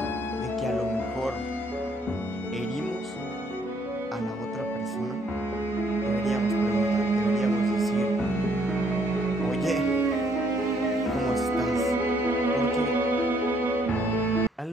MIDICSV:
0, 0, Header, 1, 4, 480
1, 0, Start_track
1, 0, Key_signature, 3, "minor"
1, 0, Tempo, 991736
1, 482, Tempo, 1065719
1, 962, Time_signature, 3, 2, 24, 8
1, 2402, Tempo, 996678
1, 2404, Key_signature, 4, "minor"
1, 2882, Tempo, 964630
1, 4802, Tempo, 943396
1, 7018, End_track
2, 0, Start_track
2, 0, Title_t, "Violin"
2, 0, Program_c, 0, 40
2, 0, Note_on_c, 0, 80, 65
2, 231, Note_off_c, 0, 80, 0
2, 234, Note_on_c, 0, 76, 49
2, 482, Note_on_c, 0, 77, 47
2, 489, Note_off_c, 0, 76, 0
2, 957, Note_off_c, 0, 77, 0
2, 960, Note_on_c, 0, 78, 49
2, 1669, Note_off_c, 0, 78, 0
2, 1682, Note_on_c, 0, 71, 41
2, 1919, Note_on_c, 0, 69, 40
2, 1926, Note_off_c, 0, 71, 0
2, 2400, Note_off_c, 0, 69, 0
2, 2403, Note_on_c, 0, 68, 64
2, 3827, Note_off_c, 0, 68, 0
2, 3852, Note_on_c, 0, 66, 58
2, 4573, Note_on_c, 0, 73, 61
2, 4581, Note_off_c, 0, 66, 0
2, 4805, Note_on_c, 0, 72, 56
2, 4813, Note_off_c, 0, 73, 0
2, 5279, Note_off_c, 0, 72, 0
2, 5282, Note_on_c, 0, 71, 73
2, 6702, Note_off_c, 0, 71, 0
2, 6729, Note_on_c, 0, 69, 82
2, 7018, Note_off_c, 0, 69, 0
2, 7018, End_track
3, 0, Start_track
3, 0, Title_t, "Grand piano"
3, 0, Program_c, 1, 0
3, 0, Control_c, 1, 64, 127
3, 3, Note_on_c, 1, 37, 41
3, 10, Control_c, 1, 64, 0
3, 96, Control_c, 1, 64, 127
3, 159, Note_on_c, 1, 57, 35
3, 321, Note_on_c, 1, 66, 25
3, 327, Note_on_c, 1, 73, 30
3, 416, Note_off_c, 1, 57, 0
3, 467, Note_off_c, 1, 66, 0
3, 468, Note_off_c, 1, 37, 0
3, 470, Note_off_c, 1, 73, 0
3, 482, Note_on_c, 1, 37, 40
3, 491, Control_c, 1, 64, 0
3, 563, Control_c, 1, 64, 127
3, 639, Note_on_c, 1, 59, 31
3, 806, Note_on_c, 1, 68, 26
3, 807, Note_on_c, 1, 73, 31
3, 897, Note_off_c, 1, 59, 0
3, 947, Note_off_c, 1, 37, 0
3, 949, Note_off_c, 1, 68, 0
3, 950, Note_off_c, 1, 73, 0
3, 967, Note_on_c, 1, 42, 38
3, 972, Control_c, 1, 64, 0
3, 1061, Control_c, 1, 64, 127
3, 1131, Note_on_c, 1, 57, 28
3, 1293, Note_on_c, 1, 66, 27
3, 1385, Note_off_c, 1, 57, 0
3, 1455, Note_on_c, 1, 49, 27
3, 1544, Note_off_c, 1, 66, 0
3, 1611, Note_on_c, 1, 66, 29
3, 1706, Note_off_c, 1, 49, 0
3, 1771, Note_on_c, 1, 73, 27
3, 1864, Note_off_c, 1, 66, 0
3, 1931, Note_on_c, 1, 57, 27
3, 2025, Note_off_c, 1, 73, 0
3, 2091, Note_on_c, 1, 73, 31
3, 2187, Note_off_c, 1, 57, 0
3, 2253, Note_on_c, 1, 66, 24
3, 2345, Note_off_c, 1, 73, 0
3, 2389, Note_off_c, 1, 42, 0
3, 2407, Note_off_c, 1, 66, 0
3, 2412, Note_on_c, 1, 37, 50
3, 2414, Control_c, 1, 64, 0
3, 2506, Control_c, 1, 64, 127
3, 2530, Note_on_c, 1, 56, 40
3, 2648, Note_on_c, 1, 64, 42
3, 2721, Note_off_c, 1, 56, 0
3, 2768, Note_on_c, 1, 73, 40
3, 2838, Note_off_c, 1, 64, 0
3, 2881, Note_on_c, 1, 68, 43
3, 2958, Note_off_c, 1, 73, 0
3, 3003, Note_on_c, 1, 64, 46
3, 3076, Note_off_c, 1, 68, 0
3, 3126, Note_on_c, 1, 73, 38
3, 3196, Note_off_c, 1, 64, 0
3, 3243, Note_on_c, 1, 68, 45
3, 3317, Note_off_c, 1, 73, 0
3, 3367, Note_on_c, 1, 73, 39
3, 3435, Note_off_c, 1, 68, 0
3, 3491, Note_on_c, 1, 64, 44
3, 3557, Note_off_c, 1, 73, 0
3, 3605, Note_on_c, 1, 68, 46
3, 3680, Note_off_c, 1, 64, 0
3, 3726, Note_on_c, 1, 73, 41
3, 3799, Note_off_c, 1, 68, 0
3, 3832, Note_off_c, 1, 37, 0
3, 3845, Note_on_c, 1, 36, 54
3, 3848, Note_off_c, 1, 73, 0
3, 3855, Control_c, 1, 64, 0
3, 3940, Control_c, 1, 64, 127
3, 3967, Note_on_c, 1, 56, 41
3, 4089, Note_on_c, 1, 63, 43
3, 4162, Note_off_c, 1, 56, 0
3, 4202, Note_on_c, 1, 75, 39
3, 4282, Note_off_c, 1, 63, 0
3, 4326, Note_on_c, 1, 68, 43
3, 4397, Note_off_c, 1, 75, 0
3, 4444, Note_on_c, 1, 63, 47
3, 4518, Note_off_c, 1, 68, 0
3, 4565, Note_on_c, 1, 75, 44
3, 4637, Note_off_c, 1, 63, 0
3, 4684, Note_on_c, 1, 68, 43
3, 4756, Note_off_c, 1, 75, 0
3, 4800, Note_on_c, 1, 75, 46
3, 4877, Note_off_c, 1, 68, 0
3, 4925, Note_on_c, 1, 63, 50
3, 4996, Note_off_c, 1, 75, 0
3, 5041, Note_on_c, 1, 68, 49
3, 5119, Note_off_c, 1, 63, 0
3, 5163, Note_on_c, 1, 75, 50
3, 5236, Note_off_c, 1, 68, 0
3, 5266, Note_off_c, 1, 36, 0
3, 5281, Note_on_c, 1, 37, 64
3, 5285, Note_off_c, 1, 75, 0
3, 5296, Control_c, 1, 64, 0
3, 5387, Control_c, 1, 64, 127
3, 5400, Note_on_c, 1, 56, 44
3, 5519, Note_on_c, 1, 64, 49
3, 5593, Note_off_c, 1, 56, 0
3, 5641, Note_on_c, 1, 73, 49
3, 5712, Note_off_c, 1, 64, 0
3, 5760, Note_on_c, 1, 68, 53
3, 5832, Note_off_c, 1, 73, 0
3, 5881, Note_on_c, 1, 64, 50
3, 5952, Note_off_c, 1, 68, 0
3, 5999, Note_on_c, 1, 73, 49
3, 6074, Note_off_c, 1, 64, 0
3, 6117, Note_on_c, 1, 68, 49
3, 6194, Note_off_c, 1, 73, 0
3, 6237, Note_on_c, 1, 73, 52
3, 6313, Note_off_c, 1, 68, 0
3, 6359, Note_on_c, 1, 64, 53
3, 6434, Note_off_c, 1, 73, 0
3, 6483, Note_on_c, 1, 68, 54
3, 6554, Note_off_c, 1, 64, 0
3, 6602, Note_on_c, 1, 73, 51
3, 6676, Note_off_c, 1, 68, 0
3, 6701, Note_off_c, 1, 37, 0
3, 6721, Note_on_c, 1, 33, 66
3, 6723, Note_off_c, 1, 73, 0
3, 6734, Control_c, 1, 64, 0
3, 6821, Control_c, 1, 64, 127
3, 6845, Note_on_c, 1, 57, 46
3, 6958, Note_on_c, 1, 64, 54
3, 7018, Note_off_c, 1, 33, 0
3, 7018, Note_off_c, 1, 57, 0
3, 7018, Note_off_c, 1, 64, 0
3, 7018, End_track
4, 0, Start_track
4, 0, Title_t, "Cello"
4, 0, Program_c, 2, 42
4, 6, Note_on_c, 2, 57, 45
4, 483, Note_off_c, 2, 57, 0
4, 485, Note_on_c, 2, 59, 40
4, 960, Note_on_c, 2, 57, 35
4, 967, Note_off_c, 2, 59, 0
4, 1396, Note_off_c, 2, 57, 0
4, 1439, Note_on_c, 2, 59, 50
4, 1664, Note_off_c, 2, 59, 0
4, 1681, Note_on_c, 2, 59, 50
4, 1923, Note_on_c, 2, 57, 51
4, 1929, Note_off_c, 2, 59, 0
4, 2400, Note_on_c, 2, 56, 76
4, 2407, Note_off_c, 2, 57, 0
4, 3842, Note_on_c, 2, 54, 79
4, 3849, Note_off_c, 2, 56, 0
4, 4565, Note_off_c, 2, 54, 0
4, 4569, Note_on_c, 2, 61, 73
4, 4803, Note_on_c, 2, 60, 72
4, 4810, Note_off_c, 2, 61, 0
4, 5292, Note_on_c, 2, 59, 87
4, 5300, Note_off_c, 2, 60, 0
4, 6725, Note_on_c, 2, 57, 101
4, 6732, Note_off_c, 2, 59, 0
4, 7018, Note_off_c, 2, 57, 0
4, 7018, End_track
0, 0, End_of_file